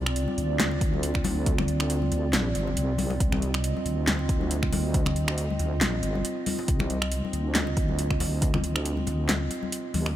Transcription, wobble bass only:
Already playing: C2
0.38 D2
2.12 D2
2.33 A#1
2.55 G1
2.77 C2
2.99 C2
3.20 C2
3.86 D2
5.59 D2
5.81 A#1
6.03 G1
6.68 C2
7.33 D2
9.07 D2
9.94 D#2

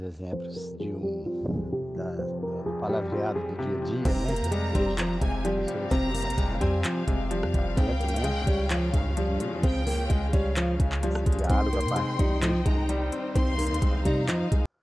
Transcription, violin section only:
4.05 A#5
5.22 G#5
5.91 A#5
6.61 G#5
7.77 G5
8.94 F5
9.64 G5
10.33 F5
11.50 C6
12.66 A#5
13.36 C6
14.05 A#5

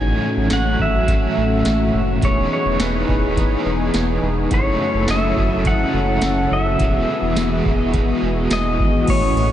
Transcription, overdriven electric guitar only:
Already playing: A2 E3 F#3 A3 C#4 F#4
0.50 F#3 A3 C#4 F#4
1.07 A2 E3 F#3 A3 C#4
1.11 F#4
2.22 E3 B3 D#4 G#4
2.79 E3 B3 D#4 G#4
3.07 B3 D#4 G#4
3.35 E3 B3 D#4
3.39 G#4
4.51 F#2 C#3 E3 A3 C#4 F#4
5.08 E3 A3 C#4 F#4
5.36 E3 A3 C#4 F#4
5.64 F#2 C#3 E3 A3 C#4
5.69 F#4
6.79 E3 G#3 B3 E4 F#4
7.36 G#3 B3 E4 F#4
7.65 B3 E4 F#4
7.92 E3 G#3 B3 E4
7.97 F#4

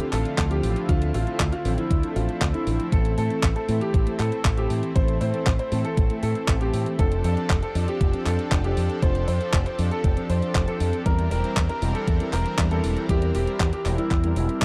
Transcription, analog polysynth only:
0.00 F3 C4 D4 A4
0.51 F3 C4 D4 A4
0.89 F3 C4 D4 A4
1.27 F3 C4 D4 A4
1.65 F3 C4 D4 A4
2.03 F3 C4 D4 A4
2.54 F3 C4 D4 A4
2.92 E3 A3 C4 A4
3.30 E3 A3 C4 A4
3.68 E3 A3 C4 A4
4.07 E3 A3 C4 A4
4.57 E3 A3 C4 A4
4.96 E3 A3 C4 A4
5.34 E3 A3 C4 A4
5.72 E3 A3 C4 A4
6.10 E3 A3 C4 A4
6.61 E3 A3 C4 A4
6.99 F3 C4 D4 A4
7.37 F3 C4 D4 A4
7.75 F3 C4 D4 A4
8.13 F3 C4 D4 A4
8.64 F3 C4 D4 A4
9.02 F3 C4 D4 A4
9.41 F3 C4 D4 A4
9.79 F3 C4 D4 A4
10.17 F3 C4 D4 A4
10.68 F3 C4 D4 A4
11.06 G3 C4 E4 A#4
11.44 G3 C4 E4 A#4
11.82 G3 C4 E4 A#4
12.20 G3 C4 E4 A#4
12.71 G3 C4 E4 A#4
13.09 G3 C4 E4 A#4
13.47 G3 C4 E4 A#4
13.85 G3 C4 E4 A#4
14.24 G3 C4 E4 A#4

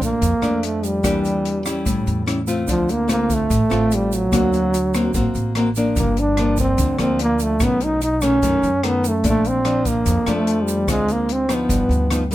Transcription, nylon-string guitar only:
Already playing: A#2 F3 A3 D4
0.22 F2
0.42 F3 A3 D4
1.03 E3 A#3 D4 G4
1.66 G3 C#4 E4
1.85 A2
2.26 G3 C#4 E4
2.47 A3 C4 F4
2.67 D3
3.08 A3 C4 F4
3.50 A2
3.70 A3 C4 F4
4.32 D3 A#3 C4 F#4
4.94 A#3 C4 F#4
5.14 A#3 C4 F#4
5.57 A#3 C4 F#4
5.77 F3 A#3 D4
5.97 G2
6.38 F3 A#3 D4
6.79 D3
6.99 F3 A#3 D4
7.61 B2 D#3 A3 C#4
8.22 D#3 A3 C#4
8.43 F#2 D#3 A3 C#4
8.84 D#3 A3 C#4
9.23 A#2 F3 A3 D4
9.64 F3 D4
10.06 F2
10.27 F3 A3 D4
10.88 D3 G#3 C4 F4
11.49 F3 B3 D#4
11.69 G2
12.11 F3 B3 D#4
12.31 G3

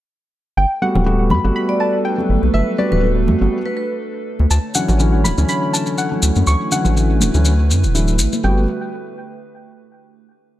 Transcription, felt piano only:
0.82 G3 A3 B3 F#4
1.06 G3 A3 B3 F#4
1.44 G3 A3 B3 F#4
2.18 F#3 G3 A3 B3
2.79 G3 A3 B3 F#4
3.03 G3 A3 B3 F#4
3.41 G3 A3 B3 F#4
4.75 D3 E3 F#3 C#4
5.00 D3 E3 F#3 C#4
5.38 D3 E3 F#3 C#4
6.12 D3 E3 F#3 C#4
6.72 D3 E3 F#3 C#4
6.96 D3 E3 F#3 C#4
7.34 D3 E3 F#3 C#4
7.95 D3 E3 F#3 E4
8.44 G3 A3 B3 F#4

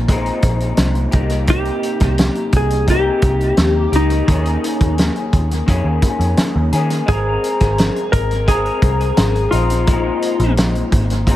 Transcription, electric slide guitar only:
1.50 G4
2.57 G#4
2.90 G4
3.96 D#4
7.09 G#4
8.12 A#4
8.48 G#4
9.51 F4

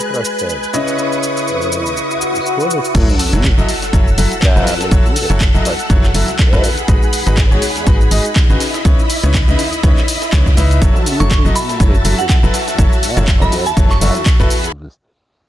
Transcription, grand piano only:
Already playing: G#3 F#4 G#4 B4 D#5
0.73 C#3 E4 B4 C#5 D#5
2.95 F#3 E4 F#4 A4 C#5
3.33 F#3 E4 F#4 A4 C#5
3.58 F#3 E4 F#4 A4 D#5
3.93 F#3 E4 F#4 A4 C#5
4.18 F#3 E4 F#4 A4 E5
4.56 F#3 E4 F#4 A4 B4
4.91 F#3 E4 F#4 A4 C#5
5.30 F#3 E4 F#4 A4 C#5
5.54 F#3 E4 F#4 A4 D#5
5.90 F#3 E4 F#4 A4 C#5
6.15 F#3 E4 F#4 A4 E5
6.53 E4 F#4 A4 B4
6.88 G#3 D#4 F#4 G#4 B4
7.27 G#3 D#4 F#4 G#4 B4
7.51 G#3 D#4 F#4 G#4 C#5
7.87 G#3 D#4 F#4 G#4 B4
8.11 G#3 D#4 F#4 G#4 D#5
8.50 C#3 D#4 F#4 G#4 B4
8.85 C#3 D#4 E4 B4 C#5
9.23 C#3 D#4 E4 B4 C#5
9.48 C#3 D#4 E4 B4 D#5
9.83 C#3 D#4 E4 B4 C#5
10.33 C#3 D#4 E4 B4 C#5
10.57 D#4 E4 B4 E5
10.82 F#3 E4 F#4 A4 C#5
11.20 F#3 E4 F#4 A4 C#5
11.45 F#3 E4 F#4 A4 D#5
11.80 F#3 E4 F#4 A4 C#5
12.05 F#3 E4 F#4 A4 E5
12.43 F#3 E4 F#4 A4 B4
12.79 F#3 E4 F#4 A4 C#5
13.17 F#3 E4 F#4 A4 C#5
13.41 F#3 E4 F#4 A4 D#5
13.77 F#3 E4 F#4 A4 C#5
14.01 F#3 E4 F#4 A4 E5
14.40 E4 F#4 A4 B4

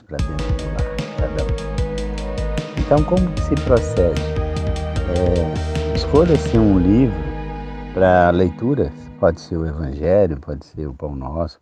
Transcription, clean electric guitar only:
0.19 D#3
0.39 D#4
0.58 D#5
0.79 D#5
0.99 D#3
1.19 D#4
1.39 G#3
1.59 D#3
1.78 D#3
1.98 D#4
2.18 D#5
2.38 D#5
2.57 D#3
2.77 D#4
2.98 G#3
3.18 D#3
3.37 D#3
3.57 D#4
3.77 D#5
3.96 D#5
4.17 D#3
4.36 D#4
4.56 G3
4.76 D#3
4.96 D#3
5.15 G4
5.36 A#4
5.76 D#3
5.95 D#4
6.15 G3
6.35 D#3
6.49 D#3 G#3
6.57 B3
6.61 D#4

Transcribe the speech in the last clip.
para dentro do lar de cada um. Então, como que se procede? É, Escolha-se um livro para leituras, pode ser o Evangelho, pode ser o Pão Nosso,